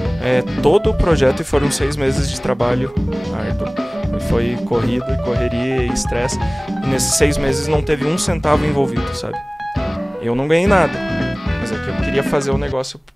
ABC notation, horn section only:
X:1
M:4/4
L:1/16
Q:"Swing 16ths" 1/4=113
K:Emix
V:1 name="Horn section"
z8 z [FGB] z [FGB]3 z2 | z16 | z16 | z16 |
[FGB]2 z [FGB]2 z4 [FGB]2 z4 z | z6 [FGB] z8 z |]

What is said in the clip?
é, todo o projeto, e foram seis meses de trabalho árduo, foi corrido e correria e estresse. E nesses seis meses não teve um centavo envolvido, sabe? Eu não ganhei nada. Mas é que eu queria fazer o negócio